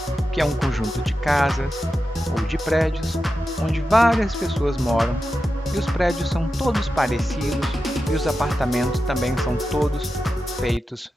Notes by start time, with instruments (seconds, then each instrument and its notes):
0.07 fm bass B1, supersaw synth C#5, closed hi-hat
0.18 supersaw synth F#4, kick, closed hi-hat
0.29 supersaw synth F#4
0.40 fm bass B1, supersaw synth B4, open hi-hat
0.51 fm bass B1, supersaw synth F#4, closed hi-hat
0.62 supersaw synth F#4, kick, clap, closed hi-hat
0.73 fm bass B1, supersaw synth A4
0.84 supersaw synth F#4, open hi-hat
0.95 fm bass B1, supersaw synth F#4, closed hi-hat
1.06 supersaw synth F#5, kick, closed hi-hat
1.17 supersaw synth B4
1.28 fm bass E2, open hi-hat
1.39 fm bass E2, supersaw synth B4, closed hi-hat
1.50 supersaw synth F#5, kick, clap, closed hi-hat
1.61 fm bass E2, supersaw synth B4
1.72 supersaw synth B4, open hi-hat
1.82 fm bass E2, supersaw synth E5, closed hi-hat
1.93 supersaw synth B4, kick, closed hi-hat
2.04 supersaw synth B4
2.15 fm bass E2, supersaw synth G#5, open hi-hat
2.26 fm bass E2, supersaw synth B4, closed hi-hat
2.37 supersaw synth B4, kick, clap, closed hi-hat
2.48 fm bass E1, supersaw synth F#5
2.59 supersaw synth B4, open hi-hat
2.70 fm bass E2, supersaw synth B4, closed hi-hat
2.81 supersaw synth E5, kick, closed hi-hat
2.92 supersaw synth E4
3.03 fm bass E2, open hi-hat
3.14 fm bass E2, supersaw synth E4, closed hi-hat
3.25 supersaw synth E5, kick, clap, closed hi-hat
3.36 fm bass E2, supersaw synth E4
3.47 supersaw synth E4, open hi-hat
3.58 fm bass E2, supersaw synth D5, closed hi-hat
3.69 supersaw synth E4, kick, closed hi-hat
3.80 supersaw synth E4
3.90 fm bass E2, supersaw synth F#5, open hi-hat
4.01 fm bass E2, supersaw synth E4, closed hi-hat
4.12 supersaw synth E4, kick, clap, closed hi-hat
4.23 fm bass E1, supersaw synth E5
4.34 supersaw synth E4, open hi-hat
4.45 fm bass E2, supersaw synth E4, closed hi-hat
4.56 supersaw synth C#5, kick, closed hi-hat
4.67 supersaw synth C#4
4.78 fm bass C#2, open hi-hat
4.89 fm bass C#2, supersaw synth C#4, closed hi-hat
5.00 supersaw synth C#5, kick, clap, closed hi-hat
5.11 fm bass C#2, supersaw synth C#4
5.22 supersaw synth C#4, open hi-hat
5.33 fm bass C#2, supersaw synth B4, closed hi-hat
5.44 supersaw synth C#4, kick, closed hi-hat
5.55 supersaw synth C#4
5.65 fm bass C#2, supersaw synth C#5, open hi-hat
5.77 fm bass C#2, supersaw synth C#4, closed hi-hat
5.88 supersaw synth C#4, kick, clap, closed hi-hat
5.98 fm bass G#1, supersaw synth C#5
6.09 supersaw synth C#4, open hi-hat
6.20 fm bass C#2, supersaw synth C#4, closed hi-hat
6.31 supersaw synth C#5, kick, closed hi-hat
6.42 supersaw synth C#4
6.53 fm bass C#2, open hi-hat
6.64 fm bass C#2, supersaw synth C#4, closed hi-hat
6.75 supersaw synth C#5, kick, clap, closed hi-hat
6.86 fm bass C#2, supersaw synth C#4
6.97 supersaw synth C#4, open hi-hat
7.08 fm bass C#2, supersaw synth B4, closed hi-hat
7.19 supersaw synth C#4, kick, snare, closed hi-hat
7.30 supersaw synth C#4, snare
7.41 fm bass G#1, supersaw synth G#4, open hi-hat
7.52 fm bass C#2, supersaw synth C#4, snare, closed hi-hat
7.63 supersaw synth C#4, kick, snare, clap, closed hi-hat
7.74 fm bass C#2, supersaw synth F#4, snare
7.85 supersaw synth C#4, snare, open hi-hat
7.96 fm bass C#2, supersaw synth C#4, snare, closed hi-hat
8.06 felt piano A4, supersaw synth C#5, kick, closed hi-hat, crash, shaker
8.18 supersaw synth F#4, shaker
8.29 fm bass F#1, open hi-hat, shaker
8.39 fm bass F#1, supersaw synth F#4, closed hi-hat, shaker
8.50 supersaw synth C#5, kick, clap, closed hi-hat, shaker
8.61 fm bass F#1, supersaw synth F#4, shaker
8.72 supersaw synth F#4, felt piano F#4, open hi-hat, shaker
8.83 fm bass F#1, supersaw synth B4, closed hi-hat, shaker
8.94 supersaw synth F#4, kick, closed hi-hat, shaker
9.05 supersaw synth F#4, shaker
9.16 fm bass F#1, supersaw synth C#5, open hi-hat, shaker
9.27 fm bass F#1, supersaw synth F#4, closed hi-hat, shaker
9.38 supersaw synth F#4, felt piano A4, kick, clap, closed hi-hat, shaker
9.48 fm bass F#2, supersaw synth C#5, shaker
9.60 supersaw synth F#4, open hi-hat, shaker
9.71 fm bass F#1, supersaw synth F#4, closed hi-hat, shaker
9.82 supersaw synth C#5, kick, closed hi-hat, shaker
9.93 supersaw synth F#4, shaker
10.04 fm bass F#1, open hi-hat, shaker
10.15 fm bass F#1, supersaw synth F#4, closed hi-hat, shaker
10.25 supersaw synth C#5, kick, clap, closed hi-hat, shaker
10.36 fm bass F#1, supersaw synth F#4, shaker
10.47 supersaw synth F#4, open hi-hat, shaker
10.58 fm bass F#1, supersaw synth B4, closed hi-hat, shaker
10.69 supersaw synth F#4, kick, closed hi-hat, shaker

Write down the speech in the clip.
que é um conjunto de casas ou de prédios onde várias pessoas moram e os prédios são todos parecidos e os apartamentos também são todos feitos